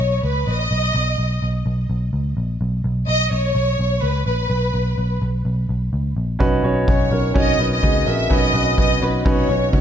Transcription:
Already playing: violin section C#5
0.00 picked electric bass B1
0.23 picked electric bass C#2, violin section B4
0.47 picked electric bass A#1, violin section D#5
0.71 picked electric bass B1
0.95 picked electric bass B1
1.18 picked electric bass B1
1.42 picked electric bass B1
1.66 picked electric bass B1
1.90 picked electric bass B1
2.13 picked electric bass C#2
2.37 picked electric bass A#1
2.61 picked electric bass B1
2.84 picked electric bass B1
3.08 picked electric bass B1, violin section D#5
3.31 picked electric bass B1, violin section C#5
3.55 picked electric bass B1
3.79 picked electric bass B1
4.02 picked electric bass C#2, violin section B4
4.26 picked electric bass A#1, violin section B4
4.50 picked electric bass B1
4.74 picked electric bass B1
4.98 picked electric bass B1
5.22 picked electric bass B1
5.45 picked electric bass B1
5.69 picked electric bass B1
5.93 picked electric bass C#2
6.16 picked electric bass A#1
6.39 picked electric bass B1, grand piano C#4 D#4 F#4 B4, kick
6.63 picked electric bass B1, grand piano C#4 D#4 F#4 C#5
6.87 picked electric bass B1, grand piano C#4 D#4 F#4 B4, violin section C#5, kick
7.11 picked electric bass B1, grand piano C#4 D#4 F#4 A#4
7.34 picked electric bass B1, grand piano C#4 D#4 F#4 C#5, violin section D#5, kick
7.58 picked electric bass B1, grand piano C#4 D#4 F#4 B4
7.72 violin section D#5
7.82 picked electric bass C#2, grand piano C#4 D#4 F#4 G#4, kick
8.06 picked electric bass A#1, grand piano C#4 D#4 F#4 A#4, violin section E5
8.30 picked electric bass B1, grand piano C#4 D#4 F#4 B4, violin section D#5, kick
8.53 picked electric bass B1, grand piano C#4 D#4 F#4 B4
8.77 picked electric bass B1, grand piano C#4 D#4 F#4 B4, violin section D#5, kick
9.01 picked electric bass B1, grand piano C#4 D#4 F#4 B4, violin section B4
9.25 picked electric bass B1, grand piano C#4 D#4 F#4 B4, violin section C#5, kick
9.48 picked electric bass B1, grand piano C#4 D#4 F#4
9.72 picked electric bass C#2, grand piano C#4 D#4 F#4 C#5, kick

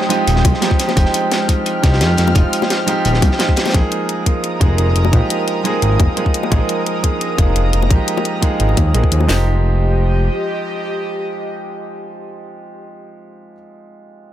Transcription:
Already playing: grand piano F3 G#3 C4 D#4 F4 G4, analog synth pad G#3 G5 D#6, downlifter
0.01 snare
0.09 grand piano F3 G#3 C4 D#4 G4, closed hi-hat
0.27 analog synth bass D#1, closed hi-hat
0.36 snare
0.45 analog synth bass C2, kick, closed hi-hat, high bongo
0.54 snare
0.61 grand piano F3 G#3 C4 D#4 G4, snare, closed hi-hat
0.71 kick
0.79 snare, closed hi-hat
0.88 snare, high bongo
0.95 analog synth bass F1, grand piano F3 G#3 C4 D#4 G4, analog synth pad F6, kick, closed hi-hat
1.05 snare
1.14 closed hi-hat
1.32 snare, closed hi-hat
1.48 grand piano F3 G#3 C4 D#4 G4, kick, closed hi-hat
1.66 closed hi-hat
1.82 analog synth bass C2, grand piano F3 G#3 C4 D#4 G4, kick, snare, closed hi-hat
1.93 snare
2.01 analog synth bass F2, snare, closed hi-hat
2.17 analog synth bass F2, snare, closed hi-hat
2.27 high bongo
2.34 analog synth bass F1, grand piano F3 G#3 C4 D#4 F4, kick, closed hi-hat
2.53 closed hi-hat
2.62 snare, high bongo
2.70 snare, closed hi-hat
2.86 grand piano F3 G#3 C4 D#4 G4, closed hi-hat
3.05 analog synth bass D#1, closed hi-hat
3.14 snare
3.22 analog synth bass C2, kick, closed hi-hat, high bongo
3.31 snare
3.39 grand piano F3 G#3 C4 D#4 G4, snare, closed hi-hat
3.49 kick
3.56 snare, closed hi-hat
3.66 snare, closed hi-hat, high bongo
3.70 grand piano F3 G#3, analog synth pad A#4, snare, closed hi-hat
3.74 analog synth bass A#1, grand piano A#3 D#4 G#4, analog synth pad A#5 D#6, kick, closed hi-hat
3.92 closed hi-hat
4.09 closed hi-hat
4.26 grand piano F3 G#3 A#3 D#4 G#4, kick, closed hi-hat
4.44 closed hi-hat
4.59 analog synth bass F1, grand piano F3 G#3 A#3 D#4 G#4, kick, closed hi-hat
4.78 analog synth bass F1, closed hi-hat
4.96 analog synth bass F1, closed hi-hat
5.05 high bongo
5.12 analog synth bass A#1, grand piano F3 G#3 A#3 D#4 G4, kick, closed hi-hat
5.30 closed hi-hat
5.48 closed hi-hat
5.64 grand piano F3 G#3 A#3 D#4 G#4, closed hi-hat
5.82 analog synth bass G#1, closed hi-hat
6.00 analog synth bass F1, kick, closed hi-hat, high bongo
6.16 grand piano F3 G#3 A#3 D#4 G#4, closed hi-hat
6.26 kick
6.34 closed hi-hat
6.43 high bongo
6.50 analog synth bass A#1, grand piano F3 G#3 A#3 D#4 G#4, analog synth pad A#5, kick, closed hi-hat
6.69 closed hi-hat
6.86 closed hi-hat
7.03 grand piano F3 G#3 A#3 D#4 G#4, kick, closed hi-hat
7.21 closed hi-hat
7.37 analog synth bass F1, grand piano F3 G#3 A#3 D#4 G#4, kick, closed hi-hat
7.56 analog synth bass F1, closed hi-hat
7.73 analog synth bass F1, closed hi-hat
7.82 high bongo
7.89 analog synth bass A#1, grand piano F3 G#3 A#3 D#4 G4, kick, closed hi-hat
8.08 closed hi-hat
8.17 high bongo
8.25 closed hi-hat
8.41 grand piano F3 G#3 A#3 D#4 G#4, kick, closed hi-hat
8.60 analog synth bass G#1, closed hi-hat
8.69 high bongo
8.77 analog synth bass D#2, kick, closed hi-hat, high bongo
8.94 analog synth bass A#1, grand piano F3 G#3 A#3 D#4 G#4, closed hi-hat
9.04 kick
9.12 analog synth bass D#2, closed hi-hat
9.20 high bongo
9.27 analog synth bass F1, grand piano F3 G#3 C4 D#4, analog synth pad G4 D#5, snare, open hi-hat
9.31 grand piano G4

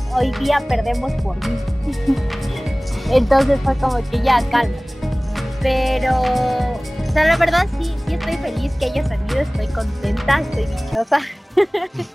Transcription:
Already playing: fm bass G#1, string section B2 D#3 G#3 D#4 G#4
0.10 shaker
0.20 fm bass G#1, nylon-string guitar G#3, marimba B4, kick, shaker
0.35 nylon-string guitar G#3, clap
0.45 fm bass G#1, nylon-string guitar C#4, marimba C#5, shaker
0.59 nylon-string guitar D#4, shaker
0.69 fm bass F#1, string section C#3 F#3 A#3 F#4, nylon-string guitar G#3, marimba D#5, kick, shaker
0.85 shaker
0.94 marimba C#5, shaker
1.08 fm bass E1, nylon-string guitar D#4, mid tom, shaker
1.19 kick, shaker
1.33 nylon-string guitar G#3
1.43 fm bass F#1, nylon-string guitar D#3, marimba C#5, clap, mid tom, shaker
1.58 shaker
1.68 kick, shaker
1.82 fm bass F#1, nylon-string guitar C#4, shaker
1.93 marimba A#4, shaker
2.06 shaker
2.17 fm bass F#1, nylon-string guitar G#3, marimba A#4, kick, shaker
2.31 nylon-string guitar G#3, clap
2.42 fm bass F#1, nylon-string guitar C#4, mid tom, shaker
2.56 nylon-string guitar D#4, shaker
2.66 fm bass F#1, nylon-string guitar G#3, marimba C#5, kick, shaker
2.81 shaker
2.92 shaker
3.05 fm bass E1, nylon-string guitar D#4, mid tom, shaker
3.15 kick, shaker
3.30 nylon-string guitar G#3, shaker
3.40 fm bass F#1, nylon-string guitar D#3, clap, mid tom, shaker
3.54 shaker
3.65 kick, shaker
3.79 fm bass F#1, nylon-string guitar C#4, shaker
3.90 shaker
4.04 shaker
4.14 fm bass F#1, nylon-string guitar G#3, marimba A#4, kick, shaker
4.28 nylon-string guitar G#3, clap
4.39 fm bass F#1, nylon-string guitar C#4, shaker
4.53 nylon-string guitar D#4, shaker
4.63 fm bass G#1, string section B2 D#3 G#3 D#4 G#4, nylon-string guitar G#3, marimba B4, kick, shaker
4.77 shaker
4.88 shaker
5.02 fm bass F#1, nylon-string guitar D#4, mid tom, shaker
5.12 kick, shaker
5.27 nylon-string guitar G#3
5.37 fm bass G#1, nylon-string guitar D#3, marimba C#5, clap, mid tom, shaker
5.51 shaker
5.61 marimba B4, kick, shaker
5.76 fm bass G#1, nylon-string guitar C#4, shaker
5.86 marimba D#5, shaker
6.01 shaker
6.11 fm bass G#1, nylon-string guitar G#3, kick, shaker
6.25 nylon-string guitar G#3, clap
6.35 fm bass G#1, nylon-string guitar C#4, marimba C#5, mid tom, shaker
6.50 nylon-string guitar D#4, shaker
6.60 fm bass G#1, nylon-string guitar G#3, marimba B4, kick, shaker
6.74 shaker
6.85 marimba C#5, shaker
6.98 fm bass F#1, nylon-string guitar D#4, mid tom, shaker
7.09 kick, shaker
7.23 nylon-string guitar G#3
7.33 fm bass G#1, nylon-string guitar D#3, clap, mid tom, shaker
7.48 shaker
7.58 kick, shaker
7.72 fm bass G#1, nylon-string guitar C#4, shaker
7.84 shaker
7.98 shaker
8.07 fm bass G#1, nylon-string guitar G#3, marimba B4, kick, shaker
8.22 nylon-string guitar G#3, clap
8.32 fm bass G#1, nylon-string guitar C#4, marimba C#5, shaker
8.46 nylon-string guitar D#4, shaker
8.56 fm bass C#2, string section C#3 G#3 B3, nylon-string guitar G#3, kick, shaker
8.71 shaker
8.81 marimba D#5, shaker
8.95 fm bass B1, nylon-string guitar D#4, mid tom, shaker
9.06 kick, shaker
9.20 nylon-string guitar G#3
9.30 fm bass C#2, nylon-string guitar D#3, clap, mid tom, shaker
9.45 shaker
9.54 marimba C#5, kick, shaker
9.69 fm bass C#2, nylon-string guitar C#4, shaker
9.80 shaker
9.95 shaker
10.03 fm bass C#2, nylon-string guitar G#3, marimba B4, kick, shaker
10.18 nylon-string guitar G#3, clap
10.29 fm bass C#2, nylon-string guitar C#4, mid tom, shaker
10.43 nylon-string guitar D#4, shaker
10.52 fm bass C#2, nylon-string guitar G#3, string section F#4, marimba C#5, kick, shaker
10.67 shaker
10.72 marimba F#5
10.77 marimba E5, shaker
10.92 fm bass B1, shaker

